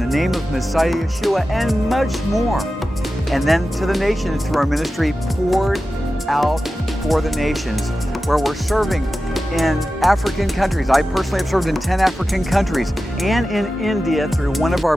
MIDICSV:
0, 0, Header, 1, 4, 480
1, 0, Start_track
1, 0, Key_signature, -4, "minor"
1, 0, Tempo, 451128
1, 1800, Time_signature, 4, 2, 24, 8
1, 15778, End_track
2, 0, Start_track
2, 0, Title_t, "Ambient pad"
2, 0, Program_c, 0, 92
2, 0, Note_on_c, 0, 55, 72
2, 0, Note_on_c, 0, 60, 87
2, 0, Note_on_c, 0, 65, 77
2, 0, Note_on_c, 0, 72, 79
2, 0, Note_on_c, 0, 77, 76
2, 221, Note_on_c, 0, 63, 73
2, 278, Note_on_c, 0, 75, 82
2, 1058, Note_off_c, 0, 77, 0
2, 1315, Note_off_c, 0, 65, 0
2, 3719, Note_off_c, 0, 55, 0
2, 3723, Note_on_c, 0, 58, 86
2, 3853, Note_on_c, 0, 65, 86
2, 3892, Note_on_c, 0, 77, 92
2, 4665, Note_off_c, 0, 63, 0
2, 5280, Note_off_c, 0, 75, 0
2, 7557, Note_off_c, 0, 60, 0
2, 7557, Note_off_c, 0, 72, 0
2, 7704, Note_on_c, 0, 63, 80
2, 7729, Note_on_c, 0, 67, 78
2, 7981, Note_on_c, 0, 73, 77
2, 8189, Note_on_c, 0, 79, 88
2, 8202, Note_off_c, 0, 77, 0
2, 8720, Note_off_c, 0, 65, 0
2, 11399, Note_off_c, 0, 73, 0
2, 11406, Note_on_c, 0, 56, 89
2, 11545, Note_on_c, 0, 65, 74
2, 11572, Note_on_c, 0, 60, 79
2, 11575, Note_on_c, 0, 72, 77
2, 11983, Note_on_c, 0, 77, 77
2, 12028, Note_off_c, 0, 58, 0
2, 12276, Note_off_c, 0, 63, 0
2, 12321, Note_off_c, 0, 67, 0
2, 12472, Note_off_c, 0, 79, 0
2, 15243, Note_off_c, 0, 56, 0
2, 15249, Note_on_c, 0, 55, 90
2, 15542, Note_on_c, 0, 63, 79
2, 15736, Note_on_c, 0, 75, 90
2, 15778, Note_off_c, 0, 55, 0
2, 15778, Note_off_c, 0, 60, 0
2, 15778, Note_off_c, 0, 63, 0
2, 15778, Note_off_c, 0, 65, 0
2, 15778, Note_off_c, 0, 72, 0
2, 15778, Note_off_c, 0, 75, 0
2, 15778, Note_off_c, 0, 77, 0
2, 15778, End_track
3, 0, Start_track
3, 0, Title_t, "Detuned saw bass"
3, 0, Program_c, 1, 39
3, 0, Note_on_c, 1, 36, 98
3, 347, Note_off_c, 1, 36, 0
3, 357, Note_on_c, 1, 31, 86
3, 839, Note_on_c, 1, 36, 96
3, 855, Note_off_c, 1, 31, 0
3, 979, Note_off_c, 1, 36, 0
3, 1558, Note_on_c, 1, 36, 96
3, 2268, Note_off_c, 1, 36, 0
3, 2281, Note_on_c, 1, 31, 91
3, 2749, Note_off_c, 1, 31, 0
3, 3000, Note_on_c, 1, 31, 102
3, 3241, Note_on_c, 1, 36, 84
3, 3257, Note_off_c, 1, 31, 0
3, 3380, Note_off_c, 1, 36, 0
3, 3391, Note_on_c, 1, 36, 74
3, 3709, Note_off_c, 1, 36, 0
3, 3723, Note_on_c, 1, 34, 102
3, 4191, Note_off_c, 1, 34, 0
3, 4198, Note_on_c, 1, 29, 84
3, 4679, Note_on_c, 1, 34, 94
3, 4694, Note_off_c, 1, 29, 0
3, 4819, Note_off_c, 1, 34, 0
3, 5399, Note_on_c, 1, 34, 99
3, 6109, Note_off_c, 1, 34, 0
3, 6118, Note_on_c, 1, 29, 87
3, 6588, Note_off_c, 1, 29, 0
3, 7470, Note_on_c, 1, 29, 94
3, 7553, Note_off_c, 1, 29, 0
3, 7559, Note_on_c, 1, 27, 99
3, 8029, Note_off_c, 1, 27, 0
3, 8041, Note_on_c, 1, 34, 92
3, 8520, Note_on_c, 1, 27, 93
3, 8536, Note_off_c, 1, 34, 0
3, 8660, Note_off_c, 1, 27, 0
3, 9240, Note_on_c, 1, 27, 97
3, 9949, Note_off_c, 1, 27, 0
3, 9959, Note_on_c, 1, 34, 86
3, 10428, Note_off_c, 1, 34, 0
3, 10683, Note_on_c, 1, 34, 101
3, 10923, Note_on_c, 1, 27, 87
3, 10939, Note_off_c, 1, 34, 0
3, 11061, Note_off_c, 1, 27, 0
3, 11074, Note_on_c, 1, 27, 74
3, 11390, Note_off_c, 1, 27, 0
3, 11403, Note_on_c, 1, 29, 98
3, 11871, Note_off_c, 1, 29, 0
3, 11881, Note_on_c, 1, 36, 88
3, 12364, Note_on_c, 1, 29, 97
3, 12380, Note_off_c, 1, 36, 0
3, 12501, Note_off_c, 1, 29, 0
3, 13083, Note_on_c, 1, 29, 103
3, 13791, Note_off_c, 1, 29, 0
3, 13801, Note_on_c, 1, 36, 87
3, 14269, Note_off_c, 1, 36, 0
3, 15243, Note_on_c, 1, 36, 97
3, 15710, Note_off_c, 1, 36, 0
3, 15720, Note_on_c, 1, 31, 91
3, 15778, Note_off_c, 1, 31, 0
3, 15778, End_track
4, 0, Start_track
4, 0, Title_t, "Drums"
4, 118, Note_on_c, 9, 82, 55
4, 225, Note_off_c, 9, 82, 0
4, 358, Note_on_c, 9, 38, 95
4, 358, Note_on_c, 9, 82, 55
4, 465, Note_off_c, 9, 38, 0
4, 465, Note_off_c, 9, 82, 0
4, 837, Note_on_c, 9, 82, 53
4, 943, Note_off_c, 9, 82, 0
4, 987, Note_on_c, 9, 61, 61
4, 1079, Note_on_c, 9, 36, 97
4, 1094, Note_off_c, 9, 61, 0
4, 1185, Note_off_c, 9, 36, 0
4, 1226, Note_on_c, 9, 82, 53
4, 1315, Note_off_c, 9, 82, 0
4, 1315, Note_on_c, 9, 38, 98
4, 1315, Note_on_c, 9, 82, 54
4, 1422, Note_off_c, 9, 38, 0
4, 1422, Note_off_c, 9, 82, 0
4, 1470, Note_on_c, 9, 36, 97
4, 1576, Note_off_c, 9, 36, 0
4, 1707, Note_on_c, 9, 82, 32
4, 1796, Note_off_c, 9, 82, 0
4, 1796, Note_on_c, 9, 82, 53
4, 1800, Note_on_c, 9, 36, 121
4, 1902, Note_off_c, 9, 82, 0
4, 1906, Note_off_c, 9, 36, 0
4, 2035, Note_on_c, 9, 61, 57
4, 2035, Note_on_c, 9, 82, 52
4, 2141, Note_off_c, 9, 61, 0
4, 2141, Note_off_c, 9, 82, 0
4, 2279, Note_on_c, 9, 38, 98
4, 2279, Note_on_c, 9, 61, 58
4, 2279, Note_on_c, 9, 82, 53
4, 2385, Note_off_c, 9, 38, 0
4, 2385, Note_off_c, 9, 61, 0
4, 2385, Note_off_c, 9, 82, 0
4, 2762, Note_on_c, 9, 82, 57
4, 2868, Note_off_c, 9, 82, 0
4, 3000, Note_on_c, 9, 61, 65
4, 3001, Note_on_c, 9, 36, 101
4, 3106, Note_off_c, 9, 61, 0
4, 3107, Note_off_c, 9, 36, 0
4, 3153, Note_on_c, 9, 82, 55
4, 3242, Note_off_c, 9, 82, 0
4, 3242, Note_on_c, 9, 38, 108
4, 3242, Note_on_c, 9, 82, 55
4, 3348, Note_off_c, 9, 38, 0
4, 3348, Note_off_c, 9, 82, 0
4, 3392, Note_on_c, 9, 36, 105
4, 3479, Note_on_c, 9, 38, 61
4, 3499, Note_off_c, 9, 36, 0
4, 3586, Note_off_c, 9, 38, 0
4, 3632, Note_on_c, 9, 82, 31
4, 3720, Note_off_c, 9, 82, 0
4, 3720, Note_on_c, 9, 82, 55
4, 3721, Note_on_c, 9, 36, 120
4, 3826, Note_off_c, 9, 82, 0
4, 3828, Note_off_c, 9, 36, 0
4, 3959, Note_on_c, 9, 82, 53
4, 4066, Note_off_c, 9, 82, 0
4, 4199, Note_on_c, 9, 38, 98
4, 4199, Note_on_c, 9, 82, 54
4, 4305, Note_off_c, 9, 38, 0
4, 4305, Note_off_c, 9, 82, 0
4, 4679, Note_on_c, 9, 82, 55
4, 4785, Note_off_c, 9, 82, 0
4, 4830, Note_on_c, 9, 61, 55
4, 4921, Note_on_c, 9, 36, 106
4, 4937, Note_off_c, 9, 61, 0
4, 5028, Note_off_c, 9, 36, 0
4, 5071, Note_on_c, 9, 82, 49
4, 5159, Note_off_c, 9, 82, 0
4, 5159, Note_on_c, 9, 38, 101
4, 5159, Note_on_c, 9, 82, 56
4, 5265, Note_off_c, 9, 38, 0
4, 5265, Note_off_c, 9, 82, 0
4, 5313, Note_on_c, 9, 36, 107
4, 5419, Note_off_c, 9, 36, 0
4, 5551, Note_on_c, 9, 82, 31
4, 5641, Note_on_c, 9, 36, 116
4, 5642, Note_off_c, 9, 82, 0
4, 5642, Note_on_c, 9, 82, 51
4, 5748, Note_off_c, 9, 36, 0
4, 5748, Note_off_c, 9, 82, 0
4, 5882, Note_on_c, 9, 61, 53
4, 5882, Note_on_c, 9, 82, 49
4, 5988, Note_off_c, 9, 61, 0
4, 5988, Note_off_c, 9, 82, 0
4, 6032, Note_on_c, 9, 36, 61
4, 6122, Note_on_c, 9, 38, 98
4, 6122, Note_on_c, 9, 61, 52
4, 6122, Note_on_c, 9, 82, 51
4, 6138, Note_off_c, 9, 36, 0
4, 6229, Note_off_c, 9, 38, 0
4, 6229, Note_off_c, 9, 61, 0
4, 6229, Note_off_c, 9, 82, 0
4, 6599, Note_on_c, 9, 82, 54
4, 6706, Note_off_c, 9, 82, 0
4, 6839, Note_on_c, 9, 61, 62
4, 6841, Note_on_c, 9, 36, 101
4, 6945, Note_off_c, 9, 61, 0
4, 6947, Note_off_c, 9, 36, 0
4, 6992, Note_on_c, 9, 82, 51
4, 7081, Note_off_c, 9, 82, 0
4, 7081, Note_on_c, 9, 38, 104
4, 7081, Note_on_c, 9, 82, 51
4, 7188, Note_off_c, 9, 38, 0
4, 7188, Note_off_c, 9, 82, 0
4, 7231, Note_on_c, 9, 36, 102
4, 7321, Note_on_c, 9, 38, 60
4, 7321, Note_on_c, 9, 82, 30
4, 7338, Note_off_c, 9, 36, 0
4, 7428, Note_off_c, 9, 38, 0
4, 7428, Note_off_c, 9, 82, 0
4, 7472, Note_on_c, 9, 82, 29
4, 7561, Note_off_c, 9, 82, 0
4, 7561, Note_on_c, 9, 36, 109
4, 7561, Note_on_c, 9, 82, 50
4, 7667, Note_off_c, 9, 36, 0
4, 7668, Note_off_c, 9, 82, 0
4, 7801, Note_on_c, 9, 46, 68
4, 7801, Note_on_c, 9, 82, 49
4, 7907, Note_off_c, 9, 46, 0
4, 7907, Note_off_c, 9, 82, 0
4, 8040, Note_on_c, 9, 38, 104
4, 8040, Note_on_c, 9, 82, 50
4, 8147, Note_off_c, 9, 38, 0
4, 8147, Note_off_c, 9, 82, 0
4, 8282, Note_on_c, 9, 46, 67
4, 8388, Note_off_c, 9, 46, 0
4, 8520, Note_on_c, 9, 82, 52
4, 8627, Note_off_c, 9, 82, 0
4, 8671, Note_on_c, 9, 61, 60
4, 8759, Note_on_c, 9, 46, 75
4, 8762, Note_on_c, 9, 36, 104
4, 8777, Note_off_c, 9, 61, 0
4, 8866, Note_off_c, 9, 46, 0
4, 8868, Note_off_c, 9, 36, 0
4, 8912, Note_on_c, 9, 82, 50
4, 9000, Note_off_c, 9, 82, 0
4, 9000, Note_on_c, 9, 38, 107
4, 9000, Note_on_c, 9, 82, 50
4, 9106, Note_off_c, 9, 38, 0
4, 9106, Note_off_c, 9, 82, 0
4, 9153, Note_on_c, 9, 36, 102
4, 9239, Note_on_c, 9, 46, 72
4, 9260, Note_off_c, 9, 36, 0
4, 9345, Note_off_c, 9, 46, 0
4, 9391, Note_on_c, 9, 82, 28
4, 9479, Note_off_c, 9, 82, 0
4, 9479, Note_on_c, 9, 82, 52
4, 9483, Note_on_c, 9, 36, 116
4, 9585, Note_off_c, 9, 82, 0
4, 9589, Note_off_c, 9, 36, 0
4, 9722, Note_on_c, 9, 46, 73
4, 9722, Note_on_c, 9, 61, 58
4, 9722, Note_on_c, 9, 82, 49
4, 9828, Note_off_c, 9, 46, 0
4, 9828, Note_off_c, 9, 61, 0
4, 9828, Note_off_c, 9, 82, 0
4, 9961, Note_on_c, 9, 38, 95
4, 9961, Note_on_c, 9, 61, 57
4, 9961, Note_on_c, 9, 82, 52
4, 10067, Note_off_c, 9, 38, 0
4, 10067, Note_off_c, 9, 61, 0
4, 10067, Note_off_c, 9, 82, 0
4, 10199, Note_on_c, 9, 46, 71
4, 10306, Note_off_c, 9, 46, 0
4, 10442, Note_on_c, 9, 82, 50
4, 10548, Note_off_c, 9, 82, 0
4, 10681, Note_on_c, 9, 46, 73
4, 10681, Note_on_c, 9, 61, 65
4, 10683, Note_on_c, 9, 36, 98
4, 10787, Note_off_c, 9, 46, 0
4, 10787, Note_off_c, 9, 61, 0
4, 10789, Note_off_c, 9, 36, 0
4, 10833, Note_on_c, 9, 82, 47
4, 10922, Note_off_c, 9, 82, 0
4, 10922, Note_on_c, 9, 38, 104
4, 10922, Note_on_c, 9, 82, 53
4, 11028, Note_off_c, 9, 38, 0
4, 11028, Note_off_c, 9, 82, 0
4, 11073, Note_on_c, 9, 36, 95
4, 11164, Note_on_c, 9, 38, 56
4, 11164, Note_on_c, 9, 46, 70
4, 11180, Note_off_c, 9, 36, 0
4, 11270, Note_off_c, 9, 38, 0
4, 11270, Note_off_c, 9, 46, 0
4, 11315, Note_on_c, 9, 82, 28
4, 11402, Note_on_c, 9, 36, 106
4, 11403, Note_off_c, 9, 82, 0
4, 11403, Note_on_c, 9, 82, 52
4, 11508, Note_off_c, 9, 36, 0
4, 11509, Note_off_c, 9, 82, 0
4, 11642, Note_on_c, 9, 46, 75
4, 11642, Note_on_c, 9, 82, 52
4, 11749, Note_off_c, 9, 46, 0
4, 11749, Note_off_c, 9, 82, 0
4, 11884, Note_on_c, 9, 38, 91
4, 11884, Note_on_c, 9, 82, 52
4, 11991, Note_off_c, 9, 38, 0
4, 11991, Note_off_c, 9, 82, 0
4, 12121, Note_on_c, 9, 46, 73
4, 12228, Note_off_c, 9, 46, 0
4, 12360, Note_on_c, 9, 82, 53
4, 12467, Note_off_c, 9, 82, 0
4, 12511, Note_on_c, 9, 61, 62
4, 12599, Note_on_c, 9, 46, 75
4, 12601, Note_on_c, 9, 36, 102
4, 12617, Note_off_c, 9, 61, 0
4, 12706, Note_off_c, 9, 46, 0
4, 12708, Note_off_c, 9, 36, 0
4, 12751, Note_on_c, 9, 82, 53
4, 12840, Note_off_c, 9, 82, 0
4, 12840, Note_on_c, 9, 38, 99
4, 12840, Note_on_c, 9, 82, 53
4, 12946, Note_off_c, 9, 38, 0
4, 12946, Note_off_c, 9, 82, 0
4, 12993, Note_on_c, 9, 36, 97
4, 13079, Note_on_c, 9, 46, 77
4, 13099, Note_off_c, 9, 36, 0
4, 13186, Note_off_c, 9, 46, 0
4, 13232, Note_on_c, 9, 82, 30
4, 13321, Note_off_c, 9, 82, 0
4, 13321, Note_on_c, 9, 82, 54
4, 13322, Note_on_c, 9, 36, 115
4, 13427, Note_off_c, 9, 82, 0
4, 13428, Note_off_c, 9, 36, 0
4, 13562, Note_on_c, 9, 46, 69
4, 13562, Note_on_c, 9, 61, 62
4, 13562, Note_on_c, 9, 82, 54
4, 13668, Note_off_c, 9, 46, 0
4, 13668, Note_off_c, 9, 61, 0
4, 13668, Note_off_c, 9, 82, 0
4, 13712, Note_on_c, 9, 36, 57
4, 13802, Note_on_c, 9, 38, 96
4, 13802, Note_on_c, 9, 61, 59
4, 13802, Note_on_c, 9, 82, 54
4, 13819, Note_off_c, 9, 36, 0
4, 13908, Note_off_c, 9, 38, 0
4, 13908, Note_off_c, 9, 61, 0
4, 13908, Note_off_c, 9, 82, 0
4, 14042, Note_on_c, 9, 46, 68
4, 14148, Note_off_c, 9, 46, 0
4, 15241, Note_on_c, 9, 36, 121
4, 15241, Note_on_c, 9, 82, 57
4, 15348, Note_off_c, 9, 36, 0
4, 15348, Note_off_c, 9, 82, 0
4, 15481, Note_on_c, 9, 46, 69
4, 15481, Note_on_c, 9, 82, 58
4, 15587, Note_off_c, 9, 46, 0
4, 15587, Note_off_c, 9, 82, 0
4, 15721, Note_on_c, 9, 38, 102
4, 15721, Note_on_c, 9, 82, 58
4, 15778, Note_off_c, 9, 38, 0
4, 15778, Note_off_c, 9, 82, 0
4, 15778, End_track
0, 0, End_of_file